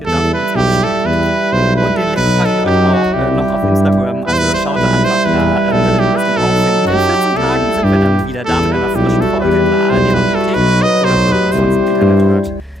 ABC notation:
X:1
M:9/8
L:1/16
Q:3/8=86
K:Em
V:1 name="Trumpet"
A2 B2 G2 A2 B4 c2 B2 A2 | B2 A2 G2 F2 G8 z2 | B/2 c/2 B c2 B2 c2 B4 A2 G2 B2 | A4 G4 A4 G3- G/2 z2 z/2 |
A2 B2 G2 A2 B4 c2 B2 A2 | B2 ^d2 c2 B2 c8 z2 |]
V:2 name="Clarinet"
z16 z2 | z16 z2 | z16 z2 | z12 E4 z2 |
E2 G2 E2 F2 G4 G2 G2 F2 | F2 B2 F2 G2 G8 z2 |]
V:3 name="Trombone"
E16- E2 | ^D8 E8- E2 | E16- E2 | ^D8 E8 z2 |
E16- E2 | ^D8 E8- E2 |]
V:4 name="Euphonium" clef=bass
G,16- G,2 | F,8 G,8- G,2 | G,16- G,2 | F,8 G,8 z2 |
G,16- G,2 | F,8 G,8- G,2 |]
V:5 name="Tuba" clef=bass
E,,4 B,,,4 E,,4 B,,,6 | B,,,4 F,,4 C,,4 G,,6 | E,,4 B,,,4 E,,4 B,,,6 | B,,,4 F,,4 C,,4 G,,6 |
E,,4 B,,,4 E,,4 B,,,6 | B,,,4 B,,,4 C,,4 G,,6 |]